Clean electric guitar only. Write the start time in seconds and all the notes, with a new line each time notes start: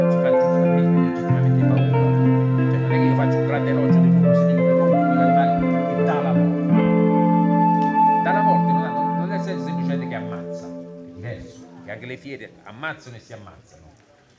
Already playing: F3 C4 A4
0.01 F4
0.33 A4
0.65 F4
0.97 C4
1.29 C3
1.61 D4
1.77 E4
1.93 A#4
2.26 C4
2.58 E4
2.90 A#4
3.23 E4
3.56 C4
3.89 F3
4.23 A4
4.58 C5
4.92 D4
5.27 A4
5.62 C5
5.98 A4
6.35 D4
6.69 F3 A3
6.75 D4 A4
6.79 C5